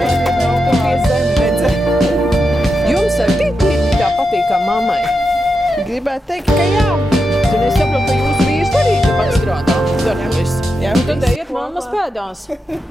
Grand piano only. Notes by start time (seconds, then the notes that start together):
Already playing: C3 C4 F4 A4 C5
1.36 A#2 F3 D4 F4 A#4 D5
1.86 D4 F4 A#4 D5
2.18 D4 F4 A#4 D5
3.60 D4 F4 A4 D5
6.47 G2 D3 D4 G4 A#4 D5
7.11 D4 G4 A#4 D5
9.03 C3 C4 F4 A4 C5
9.67 C4 F4 A4 C5